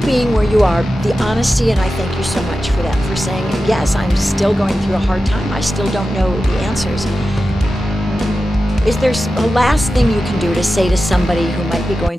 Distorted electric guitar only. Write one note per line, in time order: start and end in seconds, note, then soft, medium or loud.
0.00 0.58 C2 medium
0.00 0.59 G2 medium
0.00 0.59 C3 medium
0.59 1.75 C2 medium
0.59 1.75 G2 medium
0.59 1.76 C3 loud
1.76 2.92 C2 medium
1.76 2.92 G2 medium
1.76 2.93 C3 medium
2.93 4.08 G2 medium
2.93 4.09 D3 loud
2.93 4.11 G3 medium
4.10 5.26 G2 medium
4.10 5.26 D3 medium
4.10 5.26 G3 medium
5.27 6.43 G2 medium
5.27 6.44 D3 medium
5.27 6.44 G3 loud
6.44 7.59 G2 medium
6.44 7.61 D3 medium
6.44 7.61 G3 medium
7.60 8.77 G#2 medium
7.60 8.78 D#3 medium
7.60 8.80 G#3 medium
8.78 9.93 G#2 medium
8.78 9.95 D#3 medium
8.78 9.95 G#3 loud
9.94 11.11 G#2 medium
9.94 11.11 D#3 medium
9.94 11.12 G#3 medium
11.12 12.09 G#2 medium
11.12 12.09 D#3 medium
11.12 12.09 G#3 medium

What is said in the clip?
being where you are, the honesty, and I thank you so much for that, for saying, yes, I'm still going through a hard time. I still don't know the answers. Is there a last thing you can do to say to somebody who might be going